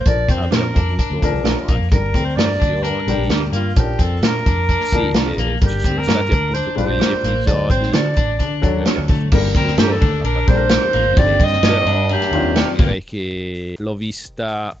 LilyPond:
<<
  \new Staff \with { instrumentName = "Alto saxophone" } { \time 4/4 \key g \minor \tempo 4 = 130 d''8 c''8 bes'4. r4. | bes'8. c''16 d''4 bes'4 r8 f'8 | g'8 a'8 bes'2~ bes'8 r8 | g'8. bes'4~ bes'16 c''8 c''4. |
d''8 c''8 d''4. r4. | r8 bes'8 g'16 a'8. bes'8 c''4. | d''8 ees''4. g'4. r8 | }
  \new Staff \with { instrumentName = "Clean electric guitar" } { \time 4/4 \key g \minor r4 <d' f' bes'>16 r4. r16 <d' f' bes'>16 r8. | r4 <d' g' bes'>16 r4. r16 <d' g' bes'>16 r8. | r4 <d' f' bes'>16 r4. r16 <d' f' bes'>16 r8. | r4 <d' g' bes'>16 r4. r16 <d' g' bes'>16 r8. |
r4 <d' fis' a'>16 r4. r16 <d' fis' a'>16 r8. | r4 <d' g' bes'>16 r4. r16 <d' g' bes'>16 r8. | r4 <ees' g' d''>16 r4. r16 <ees' g' d''>16 r8. | }
  \new Staff \with { instrumentName = "Upright piano" } { \time 4/4 \key g \minor <f d' bes'>4. r4 <f d' bes'>4 r8 | <g d' bes'>4. r4 <g d' g'>4 r8 | <f cis' d' bes'>4. r4 <f d' bes'>4 r8 | <g d' bes'>4. r4 <g d' f'>4 r8 |
<fis d' a'>4. r4 <fis d' a'>4 r8 | <g bes d' bes'>4. r4 <g bes d' a' bes'>4 r8 | <d ees c' g'>4. r4 <ees c' d' f'>4 r8 | }
  \new Staff \with { instrumentName = "Clean electric guitar" } { \time 4/4 \key g \minor r8 c'8 r8 d'8 d'4 r8 bes8 | r8 c'8 r8 d'8 d'4 r8 bes8 | r8 c'8 r8 d'8 d'4 r8 bes8 | r8 c'8 r8 d'8 d'4 r8 bes8 |
r8 c'8 r8 d'8 d'4 r8 a8 | r8 c'8 r8 d'8 d'4 r8 bes8 | r8 c'8 r8 d'8 d'4 r8 bes8 | }
  \new Staff \with { instrumentName = "Fingered electric bass" } { \clef bass \time 4/4 \key g \minor bes,,8 f,8 bes,8 f,8 r16 d,16 d,16 c,16 bes,,16 r16 bes,,16 f,16 | g,,8 d,8 g,8 d,8. r16 bes,,16 bes,,16 d,8 g,8 | bes,,8 f,8 bes,8 f,8. r16 d,16 d,16 c,8 bes,,8 | g,,8 d,8 g,8 d,8. r16 bes,,16 bes,,16 r8 a,,8 |
d,8 a,,8 d8 a,,8 d8 ees,8 r16 d,16 d8 | g,,8 d,8 g,8 d,8 bes,,8 bes,,8. r16 a,,16 fis,,16 | g,,8 g,8 g,8 g,8. r16 ees,16 ees,8 r16 d,16 aes,,16 | }
  \new DrumStaff \with { instrumentName = "Drums" } \drummode { \time 4/4 <hh bd>8 <hh bd>8 <hh sn>8 <hh bd>8 <hh bd>8 <hh bd>8 <hh sn>8 <hh bd>8 | <hh bd>8 <hh bd>8 <hh sn>8 <hh bd>8 hh8 hh8 <hh sn>8 hh8 | <hh bd>8 <hh bd>8 <hh sn>8 <hh bd>8 <hh bd>16 sn16 <hh bd>8 <hh sn>8 hh8 | <hh bd>8 <hh bd>8 <hh sn>8 <hh bd>8 hh8 hh8 <hh sn>8 hh8 |
<hh bd>8 <hh bd>16 sn16 <hh sn>8 <hh bd>8 <hh bd>8 <hh bd>8 <hh sn>8 <hh bd>8 | <cymc bd>8 <bd cymr>16 sn16 <cymr sn>8 <bd cymr>8 cymr8 <bd cymr>8 <cymr sn>8 cymr8 | <bd cymr>8 <bd cymr>16 sn16 <cymr sn>8 cymr8 cymr16 <cymr sn>16 cymr8 <cymr sn>8 <bd cymr>8 | }
>>